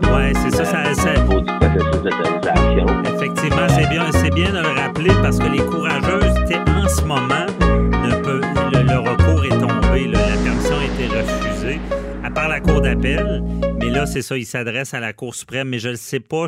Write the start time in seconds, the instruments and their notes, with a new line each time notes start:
0.01 analog synth bass G#1, tine electric piano F#3 B3 D#4, clean electric guitar G#4 B4, synth pluck D#5, cajon bass, high agogo
0.06 tine electric piano G#4
0.35 clean electric guitar F4 G#4, cajon slap, high agogo
0.52 synth pluck B4, cajon bass, cajon slap
0.66 cajon slap, high agogo
0.85 clean electric guitar G#4 B4, cajon slap
0.98 clean electric guitar D#4 F#4, synth pluck C#5, cajon bass, high agogo
1.16 analog synth bass B1, synth pluck D#5, cajon slap
1.29 synth pluck D#5, cajon slap
1.48 clean electric guitar F4 G#4, high agogo
1.61 analog synth bass D#2, clean electric guitar F4 G#4, cajon bass
1.79 synth pluck C#5, cajon slap, high agogo
1.93 cajon bass, cajon slap
2.11 clean electric guitar G#4 B4, high agogo
2.24 clean electric guitar F4 G#4, synth pluck D#5, cajon slap
2.43 cajon slap
2.53 analog synth bass A#1, tine electric piano F3 A#3 C#4, clean electric guitar A#4 C#5, synth pluck C#5, cajon bass, high agogo
2.58 tine electric piano G#4
2.88 clean electric guitar F#4 A#4, cajon slap, high agogo
3.05 synth pluck D#5, cajon slap
3.19 cajon slap, high agogo
3.37 clean electric guitar A#4 C#5, cajon slap
3.50 clean electric guitar F4 G#4, synth pluck C#5, cajon bass, high agogo
3.69 analog synth bass C#2, synth pluck D#5, cajon slap
3.82 synth pluck F5, cajon bass
4.01 clean electric guitar F#4 A#4, high agogo
4.14 analog synth bass F2, clean electric guitar F#4 A#4, synth pluck C#5, cajon bass
4.32 cajon slap, high agogo
4.45 cajon bass, cajon slap
4.64 clean electric guitar A#4 C#5, high agogo
4.77 clean electric guitar F#4 A#4, cajon slap
4.95 cajon slap
5.06 analog synth bass G#1, tine electric piano F#3 B3 D#4, clean electric guitar G#4 B4, synth pluck D#5, cajon bass, high agogo
5.11 tine electric piano G#4
5.40 clean electric guitar F4 G#4, cajon slap, high agogo
5.58 synth pluck B4, cajon bass, cajon slap
5.72 cajon slap, high agogo
5.90 clean electric guitar G#4 B4, cajon slap
6.03 clean electric guitar D#4 F#4, synth pluck C#5, cajon bass, high agogo
6.21 analog synth bass B1, synth pluck D#5, cajon slap
6.36 synth pluck D#5
6.53 clean electric guitar F4 G#4, high agogo
6.67 analog synth bass D#2, clean electric guitar F4 G#4, cajon bass
6.84 synth pluck C#5, cajon slap, high agogo
6.98 cajon bass, cajon slap
7.17 clean electric guitar G#4 B4, high agogo
7.30 clean electric guitar F4 G#4, synth pluck D#5, cajon slap
7.48 cajon slap
7.59 analog synth bass A#1, tine electric piano F3 A#3 C4, clean electric guitar A#4 C#5, synth pluck C#5, cajon bass, high agogo
7.64 tine electric piano G#4
7.68 tine electric piano C#4
7.93 clean electric guitar F#4 A#4, cajon slap, high agogo
8.10 synth pluck D#5, cajon bass, cajon slap
8.24 cajon slap, high agogo
8.43 clean electric guitar F4 G#4, cajon slap
8.56 clean electric guitar F#4 A#4, synth pluck C#5, cajon bass, high agogo
8.74 analog synth bass C#2, synth pluck D#5, cajon slap
8.87 synth pluck F5, cajon bass
9.06 clean electric guitar F#4 A#4, high agogo
9.19 analog synth bass F2, clean electric guitar A#4 C#5, synth pluck C#5, cajon bass
9.37 cajon slap, high agogo
9.49 analog synth bass A#2, tine electric piano F3 A#3 C#4 G#4, synth pluck D#5, cajon slap
9.69 clean electric guitar A#4 C#5, high agogo
9.82 analog synth bass A#1, clean electric guitar F#4 A#4, synth pluck C#5, cajon slap
10.00 cajon slap
10.11 analog synth bass G#1, tine electric piano F#3 A#3 D#4, synth pluck D#5, downlifter
10.16 tine electric piano B3 G#4
10.65 synth pluck B4
11.10 synth pluck C#5
11.28 synth pluck D#5
11.41 synth pluck D#5
11.91 synth pluck C#5
12.36 synth pluck D#5
12.64 analog synth bass A#1, tine electric piano F3 A#3 C#4, synth pluck C#5
12.69 tine electric piano G#4
13.18 synth pluck D#5
13.63 synth pluck C#5
13.81 synth pluck D#5
13.94 synth pluck F5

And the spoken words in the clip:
Ouais, c'est ça, ça, euh, Au niveau du processus d'autorisation. Effectivement, c'est euh, bien, c'est bien de le rappeler parce que les courageuses, en ce moment, ne peut, le, recours est tombé, la permission a été refusée à part la Cour d'appel, mais là, c'est ça, ils s'adressent à la Cour suprême, mais je ne sais pas,